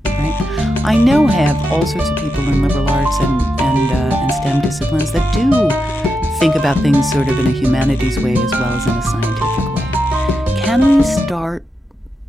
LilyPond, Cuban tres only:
\new Staff \with { instrumentName = "Cuban tres" } { \time 4/4 \key d \phrygian \tempo 4 = 170 d'4 g'8 f'4 d''8 g'8 d'8~ | d'8 fis'8 a'8 d''4 fis'4 d''8 | d'4 f'4 d''8 g'4 d'8~ | d'8 f'4 d''4 f'4 ees''8 |
ees'4 a'4 ees''8 c''4 d'8~ | d'8 fis'4 d''4 fis'4 c''8 | c'4 f'4 c''8 a'4 c'8~ | c'8 ees'4 c''4 ees'4 d''8 | }